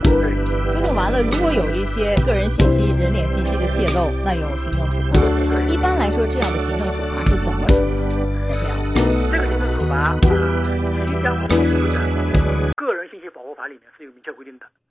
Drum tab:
HH |xxxxxx|xxxxxx|xxxxxx|xxxxxx|
SD |---rr-|--rr--|---rr-|---r--|
BD |o----o|o-----|o----o|o-----|

HH |xxxxxx|
SD |---rr-|
BD |o----o|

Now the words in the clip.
对，纠正完了，如果有一些个人信息、人脸信息的泄露，那有行政处罚。对，一般来说，这样的行政处罚是怎么处罚？像这样的，这个行政处罚啊，即将实施的啊《个人信息保护法》里面是有明确规定的，